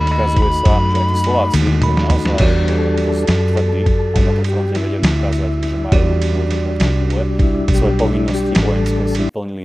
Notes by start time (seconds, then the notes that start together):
Already playing: D#2 A3 D#4 F#4 A4 D#5
0.07 ride
0.11 D#5 B5
0.36 kick, ride
0.42 B5
0.65 F#2, kick, ride
0.95 ride
1.24 ride
1.54 D#2, high tom, ride
1.67 high tom
1.82 B5, mid tom, ride
1.97 snare
2.10 floor tom, ride
2.25 snare
2.38 E2 G3 D4 F#4 G4 D5, kick, crash, ride
2.68 G#4, ride
2.72 A4
2.98 ride
3.27 F#2, snare, ride
3.57 ride
3.86 kick, ride
4.16 G2, kick, ride
4.44 ride
4.48 G4
4.75 E4, snare, ride
5.03 D2, snare, ride
5.07 E4
5.33 ride
5.63 ride
5.92 E2 G3 D4 F#4 G4 D5, kick, ride
6.22 ride
6.51 snare, ride
6.80 C2, snare, ride
7.10 ride
7.39 E4, kick, ride
7.68 B1, kick, ride
7.74 G4
7.99 ride
8.05 E4
8.28 snare, ride
8.34 G4
8.55 A1, snare, ride
8.63 A4
8.86 ride
9.15 ride
9.19 E4